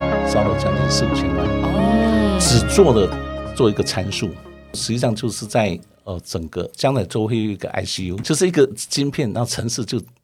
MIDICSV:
0, 0, Header, 1, 5, 480
1, 0, Start_track
1, 0, Tempo, 666667
1, 1287, Time_signature, 4, 2, 24, 8
1, 6463, End_track
2, 0, Start_track
2, 0, Title_t, "Analog synth lead"
2, 0, Program_c, 0, 81
2, 0, Note_on_c, 0, 73, 107
2, 991, Note_off_c, 0, 73, 0
2, 995, Note_on_c, 0, 75, 69
2, 1044, Note_on_c, 0, 73, 97
2, 1054, Note_off_c, 0, 75, 0
2, 1285, Note_on_c, 0, 75, 106
2, 1296, Note_off_c, 0, 73, 0
2, 1765, Note_on_c, 0, 77, 103
2, 1775, Note_off_c, 0, 75, 0
2, 2005, Note_on_c, 0, 75, 100
2, 2015, Note_off_c, 0, 77, 0
2, 4646, Note_off_c, 0, 75, 0
2, 6463, End_track
3, 0, Start_track
3, 0, Title_t, "Analog synth pad"
3, 0, Program_c, 1, 89
3, 0, Note_on_c, 1, 53, 72
3, 0, Note_on_c, 1, 56, 78
3, 0, Note_on_c, 1, 61, 73
3, 0, Note_on_c, 1, 63, 73
3, 0, Note_on_c, 1, 73, 89
3, 5097, Note_off_c, 1, 53, 0
3, 5097, Note_off_c, 1, 56, 0
3, 5097, Note_off_c, 1, 61, 0
3, 5097, Note_off_c, 1, 63, 0
3, 5097, Note_off_c, 1, 73, 0
3, 6463, End_track
4, 0, Start_track
4, 0, Title_t, "Synth arpeggio sound"
4, 0, Program_c, 2, 84
4, 0, Note_on_c, 2, 49, 79
4, 75, Note_off_c, 2, 49, 0
4, 86, Note_on_c, 2, 56, 75
4, 261, Note_off_c, 2, 56, 0
4, 326, Note_on_c, 2, 44, 102
4, 431, Note_off_c, 2, 44, 0
4, 567, Note_on_c, 2, 37, 76
4, 795, Note_off_c, 2, 37, 0
4, 807, Note_on_c, 2, 49, 80
4, 1035, Note_off_c, 2, 49, 0
4, 1046, Note_on_c, 2, 44, 103
4, 1221, Note_off_c, 2, 44, 0
4, 1286, Note_on_c, 2, 37, 86
4, 1391, Note_off_c, 2, 37, 0
4, 1526, Note_on_c, 2, 44, 80
4, 1631, Note_off_c, 2, 44, 0
4, 1767, Note_on_c, 2, 49, 76
4, 1995, Note_off_c, 2, 49, 0
4, 2006, Note_on_c, 2, 56, 77
4, 2181, Note_off_c, 2, 56, 0
4, 2247, Note_on_c, 2, 49, 87
4, 2351, Note_off_c, 2, 49, 0
4, 2487, Note_on_c, 2, 44, 77
4, 2661, Note_off_c, 2, 44, 0
4, 2726, Note_on_c, 2, 49, 80
4, 2955, Note_off_c, 2, 49, 0
4, 2966, Note_on_c, 2, 53, 81
4, 3141, Note_off_c, 2, 53, 0
4, 3206, Note_on_c, 2, 53, 85
4, 3311, Note_off_c, 2, 53, 0
4, 3447, Note_on_c, 2, 37, 83
4, 3552, Note_off_c, 2, 37, 0
4, 3686, Note_on_c, 2, 49, 78
4, 3914, Note_off_c, 2, 49, 0
4, 3926, Note_on_c, 2, 56, 75
4, 4101, Note_off_c, 2, 56, 0
4, 4165, Note_on_c, 2, 44, 104
4, 4271, Note_off_c, 2, 44, 0
4, 4406, Note_on_c, 2, 49, 78
4, 4635, Note_off_c, 2, 49, 0
4, 4646, Note_on_c, 2, 49, 81
4, 4821, Note_off_c, 2, 49, 0
4, 4887, Note_on_c, 2, 37, 81
4, 5061, Note_off_c, 2, 37, 0
4, 6463, End_track
5, 0, Start_track
5, 0, Title_t, "Analog synth bass"
5, 0, Program_c, 3, 38
5, 0, Note_on_c, 3, 37, 86
5, 5103, Note_off_c, 3, 37, 0
5, 6463, End_track
0, 0, End_of_file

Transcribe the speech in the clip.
烧了将近四五千万，哦，只做了做一个参数，实际上就是在呃整个将来都会有一个 ICU，就是一个晶片，然后城市就